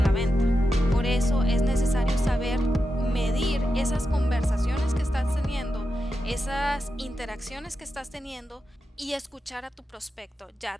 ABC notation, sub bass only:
X:1
M:4/4
L:1/8
Q:"Swing 16ths" 1/4=89
K:Eb
V:1 name="Sub bass" clef=bass
F,,,2 F,,,3 F,,,3 | F,,,2 F,,,2 C,, B,,, C,,2 | E,,,2 E,,,3 E,,,3 | E,,,2 E,,,2 G,,,3 B,,, |]